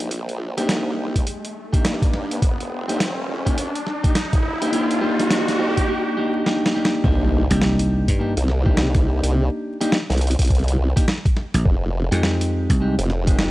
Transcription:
Already playing: riser
0.00 A#1, closed hi-hat
0.11 closed hi-hat
0.29 closed hi-hat
0.57 C2 A#3 D4 D#4 G4, snare, closed hi-hat
0.69 snare, closed hi-hat
0.98 C2
1.16 kick, closed hi-hat
1.27 closed hi-hat
1.45 closed hi-hat
1.73 A#3 D4 D#4 G4, kick, closed hi-hat
1.85 G2, snare, closed hi-hat
2.02 kick, closed hi-hat
2.14 snare
2.31 closed hi-hat
2.42 F1, kick, closed hi-hat
2.60 closed hi-hat
2.88 F1 A#3 D4 D#4 G4, closed hi-hat
3.00 snare, closed hi-hat
3.28 F1
3.46 A#3 D4 D#4 G4, kick, closed hi-hat
3.58 closed hi-hat
3.75 closed hi-hat
3.87 snare
4.04 A#3 D4 D#4 G4, kick, closed hi-hat
4.15 snare, closed hi-hat
4.33 D#1, kick, closed hi-hat
4.61 D#1 A#3 D4 D#4 G4, closed hi-hat
4.72 A#3 D4 D#4 G4, closed hi-hat
4.91 closed hi-hat
5.01 A#3 D4 D#4 G4
5.19 F1, snare, closed hi-hat
5.30 A#3 D4 D#4 G4, snare, closed hi-hat
5.48 snare, closed hi-hat
5.59 F2 A#3 D4 D#4 G4
5.77 kick, closed hi-hat
5.88 A#3 D4 D#4 G4
6.17 A#3 D4 D#4 G4
6.46 A#3 D4 D#4 G4, snare
6.66 snare
6.75 A#3 D4 D#4 G4
6.85 snare
7.04 C2 A#3 D4 D#4 G4, kick, impact
7.50 C2 A#3 D4 D#4 G4, closed hi-hat
7.62 snare
7.79 closed hi-hat
8.08 G2, kick, closed hi-hat
8.19 A#3 D4 D#4 G4
8.37 C2, closed hi-hat
8.48 snare
8.66 A#3 D4 D#4 G4, kick
8.77 snare
8.95 kick, snare, closed hi-hat
9.23 C2, closed hi-hat
9.81 A#3 D4 D#4 G4, snare, closed hi-hat
9.92 snare
10.10 C2, snare, closed hi-hat
10.12 closed hi-hat
10.18 closed hi-hat
10.21 closed hi-hat
10.27 closed hi-hat
10.31 closed hi-hat
10.39 C2, kick, closed hi-hat
10.42 closed hi-hat
10.45 closed hi-hat
10.47 kick, closed hi-hat
10.50 closed hi-hat
10.55 closed hi-hat
10.59 closed hi-hat
10.64 closed hi-hat
10.68 closed hi-hat
10.79 C2
10.96 A#3 D4 D#4 G4, kick, closed hi-hat
11.08 snare
11.25 kick, closed hi-hat
11.37 snare
11.54 A#1, closed hi-hat
11.65 F1, kick
12.11 F2 G#3 C4 D#4 G4, closed hi-hat
12.23 snare
12.41 closed hi-hat
12.70 C2, kick, closed hi-hat
12.80 G#3 C4 D#4 G4
12.98 F1, closed hi-hat
13.10 snare
13.27 G#3 C4 D#4 G4, kick, closed hi-hat
13.39 snare

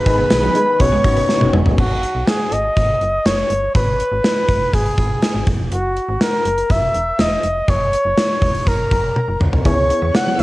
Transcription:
Already playing: D#3 B3 G#4 B4 B5
0.06 G#1 D#4 G#4 B4, muted clean electric guitar stroke, kick, closed hi-hat
0.18 B3
0.30 B1 D#4 G#4 B4, muted clean electric guitar stroke, snare, closed hi-hat, tambourine
0.43 F#3
0.55 G#3 D#4 G#4 B4, closed hi-hat
0.80 B1 C#3 B3 C#4 D#4 F#4 C#5 C#6, kick, closed hi-hat
0.92 G#3
1.04 G#1 B3 C#4 D#4 F#4 C#5, muted clean electric guitar stroke, kick, closed hi-hat
1.16 B3, closed hi-hat
1.29 B3 C#4 D#4 F#4 C#5, muted clean electric guitar stroke, snare
1.41 F#1, high tom
1.53 F#1 G#3 B3 C#4 D#4 F#4 C#5, mid tom
1.66 G1 G#3, floor tom
1.78 G#1 F#4, kick, crash
2.03 closed hi-hat
2.15 B1
2.27 G#4, snare, closed hi-hat
2.52 G#1 D#5, closed hi-hat
2.77 G#1, kick, closed hi-hat
3.01 F#1, closed hi-hat
3.26 F#1 C#5, snare, closed hi-hat
3.50 G1, closed hi-hat
3.75 G#1 B4, kick, closed hi-hat
4.00 closed hi-hat
4.12 G#1
4.24 snare, closed hi-hat
4.49 F#1, kick, closed hi-hat
4.73 G#1 G#4, kick, closed hi-hat
4.86 closed hi-hat
4.98 G#1, kick, closed hi-hat
5.22 snare, closed hi-hat
5.35 G#1
5.47 F#1, kick, closed hi-hat
5.59 F1
5.72 F#1 F#4, closed hi-hat
5.96 closed hi-hat
6.08 G#1
6.21 A#4, snare, closed hi-hat
6.45 F#1, closed hi-hat
6.58 closed hi-hat
6.70 F#1 E5, kick, closed hi-hat
6.94 E1, closed hi-hat
7.19 E1 D#5, snare, closed hi-hat
7.43 F1, closed hi-hat
7.68 F#1 C#5, kick, closed hi-hat
7.93 closed hi-hat
8.05 F#1
8.18 snare, closed hi-hat
8.42 E1, kick, closed hi-hat
8.55 closed hi-hat
8.67 F#1 A#4 A#5, kick, closed hi-hat
8.91 F#1, kick, closed hi-hat
9.16 high tom
9.28 F#1
9.40 C#2, mid tom
9.53 C2, floor tom
9.65 C#2 C#3 B3 C#4 E4 G#4 C#5 C#6, kick, closed hi-hat
9.89 B3 E4 G#4 C#5, muted clean electric guitar stroke, closed hi-hat
10.02 E2 B3
10.14 B3 E4 G#4 C#5 F#5 F#6, muted clean electric guitar stroke, snare, closed hi-hat
10.27 F#3
10.38 C#2 G#3 B3 E4 G#4 E6, closed hi-hat

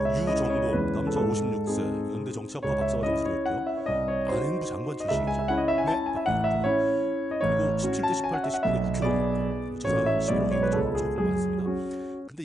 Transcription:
Already playing: C#2 C#5
0.05 E5
0.27 C#4 E4 D#5
0.50 C#5
0.73 E2 G#3 C#4 E4 B4
1.07 A4
1.16 G#2 A4
1.67 C4 D#4 G#4
2.63 C#2 C#5
2.81 E5
3.03 C#4 E4 D#5
3.25 C#5
3.46 F#5
3.67 E5
3.77 C#5
3.86 C2 D#5
4.08 C#5
4.29 D#4 F#4 C5
5.00 D#5
5.09 C#2 E5
5.27 G#5
5.39 E5
5.48 C#4 E4 F#5
5.58 D#5
5.68 E5
5.78 G#5
5.87 A5
6.06 G#5
6.17 E5
6.26 A1 F#5
6.44 E5
6.64 C#4 E4 C#5
7.31 D#5
7.41 A1 C#5
7.83 C#4 F#4
8.03 A5
8.24 G#5
8.34 F#5
8.44 E5
8.54 F#5
8.63 B1 E5
9.02 B3 G#4 D5
9.85 A1 A3 C#4 F#4 C#5
10.06 E5
10.28 B1 G#3 B3 F#4 D5
10.51 C#5
10.63 B4
10.73 C#2 G#3 B3 F4 A4
10.95 G#4
11.18 F#2 G#4
11.58 G#4
11.66 C#4 F#4

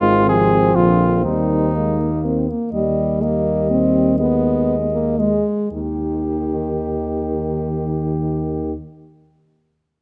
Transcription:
Already playing: G#1 D#3 G#3 C4 F4
0.29 C3 F3 G#4
0.76 A#1 D3 F4
1.24 D#2 D#3 G3 D#4
1.75 G#3 A#3
2.00 A#3
2.25 C4
2.49 A#3
2.73 D#2 G3 D#5
3.22 G3 A#3 D#5
3.70 C4
4.19 G#3 B3 D#5
4.93 A#3
5.19 G#3 D#5
5.71 D#2 D#3 G4

